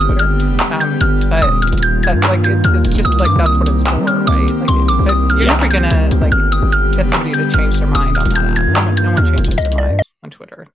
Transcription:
Already playing: D3 G3 B3 G4
0.00 D#6
0.09 G1
0.19 F6, closed hi-hat
0.40 closed hi-hat
0.50 F1
0.59 clap, closed hi-hat
0.80 G6, closed hi-hat
1.01 G1 F6, closed hi-hat
1.21 closed hi-hat
1.42 D#1 D#3 A#3 F4 D#6, closed hi-hat
1.62 F6, closed hi-hat
1.67 closed hi-hat
1.72 D#1, closed hi-hat
1.77 closed hi-hat
1.82 G6, closed hi-hat
2.03 G#6, closed hi-hat
2.13 G2
2.23 clap, closed hi-hat
2.44 G6, closed hi-hat
2.64 D#2 F6, closed hi-hat
2.85 D#1, closed hi-hat, open hi-hat
2.92 D#1, closed hi-hat
2.98 closed hi-hat
3.05 C2 C4 G4 D#6, closed hi-hat
3.12 closed hi-hat
3.19 closed hi-hat
3.25 G2 D6, closed hi-hat
3.36 C2
3.46 D#6, closed hi-hat
3.66 closed hi-hat
3.86 clap, closed hi-hat
3.97 G3
4.07 F6, closed hi-hat
4.27 C2 D6, closed hi-hat
4.48 closed hi-hat
4.68 C2 C6, closed hi-hat
4.88 A#1 D6, closed hi-hat
4.99 C2
5.09 D#6, closed hi-hat
5.30 F6, closed hi-hat
5.49 clap, closed hi-hat
5.60 clap
5.70 G6, closed hi-hat
5.90 C2, closed hi-hat
6.11 C2, closed hi-hat
6.21 C2
6.32 G1 D3 G3 B3 G4 F6, closed hi-hat
6.52 D#6, closed hi-hat
6.62 G1
6.72 F6, closed hi-hat
6.93 closed hi-hat
7.03 F1
7.13 clap, closed hi-hat
7.33 G6, closed hi-hat
7.54 G1 F6, closed hi-hat
7.74 closed hi-hat
7.95 D#1 D#3 A#3 F4 D#6, closed hi-hat
8.15 F6, closed hi-hat
8.20 closed hi-hat
8.25 D#1, closed hi-hat
8.30 closed hi-hat
8.35 G6, closed hi-hat
8.56 G#6, closed hi-hat
8.66 G2
8.76 clap, closed hi-hat
8.97 G6, closed hi-hat
9.17 D#2 F6, closed hi-hat
9.38 D#1, closed hi-hat, open hi-hat
9.45 D#1, closed hi-hat
9.51 closed hi-hat
9.58 C2 D#5, closed hi-hat
9.65 closed hi-hat
9.72 closed hi-hat
9.78 D5
9.89 G2
9.99 D#5

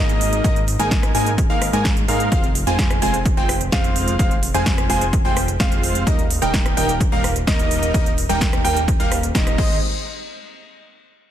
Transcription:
Already playing: G#1 G#3 A#3 D#4 A#4 D#5
0.09 closed hi-hat
0.21 open hi-hat
0.33 closed hi-hat
0.44 G#1 G#3 A#3 D#4 A#4 D#5, kick, closed hi-hat
0.56 closed hi-hat
0.68 open hi-hat
0.79 G#1 G#3 A#3 D#4 A#4 G#5, closed hi-hat
0.91 kick, snare, closed hi-hat
1.03 cross-stick, closed hi-hat
1.15 G#1 G#3 A#3 D#4 A#4 G#5, open hi-hat
1.26 closed hi-hat
1.38 kick, closed hi-hat
1.50 G#1 G#3 A#3 D#4 A#4 F5
1.62 cross-stick, open hi-hat
1.73 G#2 G#3 A#3 D#4 A#4 G#5, closed hi-hat
1.85 kick, snare, closed hi-hat
1.97 closed hi-hat
2.08 G#2 G#3 A#3 D#4 A#4 F5, open hi-hat
2.20 closed hi-hat
2.32 F1 G#3 C4 F4 C5 F5, kick, closed hi-hat
2.44 closed hi-hat
2.55 open hi-hat
2.67 F1 G#3 C4 F4 C5 G#5, closed hi-hat
2.79 kick, snare, closed hi-hat
2.90 cross-stick, closed hi-hat
3.02 F1 G#3 C4 F4 C5 G#5, open hi-hat
3.14 closed hi-hat
3.25 kick, closed hi-hat
3.37 F1 G#3 C4 F4 C5 G5
3.49 cross-stick, open hi-hat
3.61 closed hi-hat
3.72 G#3 C4 F4 C5 F5, kick, snare, closed hi-hat
3.84 closed hi-hat
3.96 open hi-hat
4.08 closed hi-hat
4.19 G#3 C4 F4 C5 F5, kick, closed hi-hat
4.31 closed hi-hat
4.43 open hi-hat
4.54 F1 G#3 C4 F4 C5 G#5, closed hi-hat
4.66 kick, snare, closed hi-hat
4.78 cross-stick, closed hi-hat
4.89 F1 G#3 C4 F4 C5 G#5, open hi-hat
5.01 closed hi-hat
5.13 kick, closed hi-hat
5.25 F1 G#3 C4 F4 C5 G5
5.37 cross-stick, open hi-hat
5.48 closed hi-hat
5.60 F1 G#3 C4 F4 C5 F5, kick, snare, closed hi-hat
5.72 closed hi-hat
5.83 open hi-hat
5.95 closed hi-hat
6.07 G3 A#3 D#4 A#4 D#5, kick, closed hi-hat
6.19 closed hi-hat
6.30 open hi-hat
6.42 D#1 G3 A#3 D#4 A#4 G5, closed hi-hat
6.54 kick, snare, closed hi-hat
6.66 cross-stick, closed hi-hat
6.77 D#1 G3 A#3 D#4 A#4 G5, open hi-hat
6.89 closed hi-hat
7.00 kick, closed hi-hat
7.12 D#1 G3 A#3 D#4 A#4 F5
7.24 cross-stick, open hi-hat
7.36 closed hi-hat
7.47 G3 A#3 D#4 A#4 D#5, kick, snare, closed hi-hat
7.59 closed hi-hat
7.71 open hi-hat
7.83 closed hi-hat
7.94 D#1 G3 A#3 D#4 A#4 D#5, kick, closed hi-hat
8.06 closed hi-hat
8.18 open hi-hat
8.29 D#1 G3 A#3 D#4 A#4 G5, closed hi-hat
8.41 kick, snare, closed hi-hat
8.53 cross-stick, closed hi-hat
8.64 D#1 G3 A#3 D#4 A#4 G5, open hi-hat
8.77 closed hi-hat
8.88 kick, closed hi-hat
9.00 D#1 G3 A#3 D#4 A#4 F5, closed hi-hat
9.12 cross-stick, open hi-hat
9.23 closed hi-hat
9.35 G3 A#3 D#4 A#4 D#5, kick, snare, closed hi-hat
9.47 cross-stick, closed hi-hat
9.58 G#1 G#3 C4 D#4 C5 D#5, kick, crash

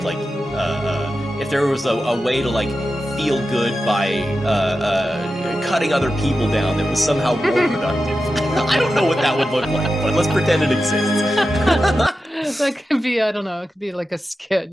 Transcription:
Already playing: C#3 G#3 C#4 G#4 C#5 G#5 D#6
0.00 D#3 G#3
0.14 G#4
0.23 C#4
0.42 G#1 C#3 G#3 C#6
0.46 F4
0.69 G#4
0.76 C#4
0.91 F4
1.08 G#4
1.14 C#4
1.36 G#3 G#5
1.59 C#4
1.71 C#5
1.83 D#3 F4 D#6
2.02 G#4
2.07 F#3 G#4
2.12 F#6
2.30 C#2 C#3 F3 G#3 F4 G#4 C#5
2.34 F6
2.53 C#4
2.65 C#4
2.77 G#3
2.95 C#4 G#4
3.22 G#3 F4 G#5 G#6
3.44 G#4
3.56 C#5
3.69 F4
3.87 C#4 G#4
4.15 G#1 G#3
4.37 C#4
4.47 C#4
4.59 F4
4.78 G#4
4.83 G#4
5.06 F3 F4 G#5 F6
5.29 C#4
5.41 C#5
5.52 G#3
5.74 C#4
5.97 G#1 G#2 D#3 G#3 C4 D#5 D#6
6.01 G#4
6.21 C4
6.32 G#3
6.43 D#4
6.61 G#4
6.70 G#4
6.92 D#4 D#5
7.15 C4
7.23 G#4
7.36 C#3 G#3 C#6
7.53 C4
7.61 C4
7.81 D#2 C3 D#3 D#4 C6
8.06 G#4
8.12 G#3
8.29 D#4
8.43 G#4
8.51 C4
8.74 G#3 C5
8.98 C4
9.05 G#4
9.21 D#4
9.34 C4
9.43 G#4
9.63 G#1 G#2 D#3 C4 D#4 G#4 D#5 D#6
9.86 C4
9.96 G#3
10.12 G#3
10.28 G#4
10.37 C4
10.58 G#3 D#4 C5 G#6
10.84 G#4
10.90 G#4
11.06 D#4
11.20 C4
11.25 C4
11.48 D#2 D#3 G#3
11.69 C4
11.79 G#3
11.93 D#4

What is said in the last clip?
of like uh, uh, if there was a, a, way to like feel good by uh, uh, cutting other people down that was somehow more productive. I don't know what that would look like, but let's pretend it exists. that could be, I don't know, it could be like a skit.